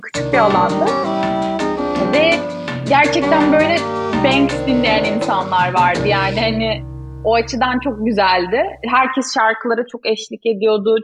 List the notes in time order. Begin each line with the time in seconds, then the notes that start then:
0.14 C2 D#3 A#3 D4, high conga, high timbale, long guiro, maracas
0.32 D#3 G3 A#3 D4, maracas
0.50 D#3 A#3 D4, high conga, high timbale, short guiro, maracas
0.59 D#3 A#3 D4
0.69 A1 G3 D#4, high conga, short guiro, maracas
0.86 G3 B3 C#4 G4, high conga, high timbale, long guiro, maracas
1.04 G3 E4, high conga, maracas
1.23 D2, high conga, high timbale, short guiro, maracas
1.41 high conga, short guiro, maracas
1.59 F3 G#3 C4 D#4, high conga, high timbale, long guiro, maracas
1.77 F3 G#3 C4 D4, high conga, maracas
1.95 F3 G#3 C4, high conga, high timbale, short guiro, maracas
2.04 F3 G#3 C4
2.13 G1, high conga, high timbale, short guiro, maracas
2.31 F3 B3 D4, high conga, high timbale, long guiro, maracas
2.50 high conga, maracas
2.67 C2, high conga, high timbale, low timbale, short guiro, maracas
2.86 high conga, short guiro, maracas
3.04 D#3 A#3 D4, high conga, high timbale, long guiro, maracas
3.22 D#3 G3 A#3 D4, high conga, maracas
3.40 D#3 A#3 D4, high conga, high timbale, short guiro, maracas
3.50 D#3 A#3 D4
3.58 G2 G3 D#4, high conga, short guiro, maracas
3.69 G#3 F4
3.76 A#3 G4, high conga, high timbale, long guiro, maracas
3.95 high conga, maracas
4.13 C2 G3 D#4, high conga, high timbale, low timbale, short guiro, maracas
4.31 G#3 F4, high conga, short guiro, maracas
4.49 D#3 A#3 C4 D4, high conga, high timbale, long guiro, maracas
4.68 D#3 A#3 D4, high conga, maracas
4.85 D#3 A#3 D4, high conga, high timbale, short guiro, maracas
4.95 D#3 A#3 D4
5.03 G2, high conga, high timbale, short guiro, maracas
5.21 high conga, high timbale, long guiro, maracas
5.40 high conga, low timbale, maracas
5.58 C2, high conga, short guiro, maracas
5.76 high conga, low timbale, short guiro, maracas
5.93 C2 D#3 A#3 D4, low conga, low timbale, long guiro, maracas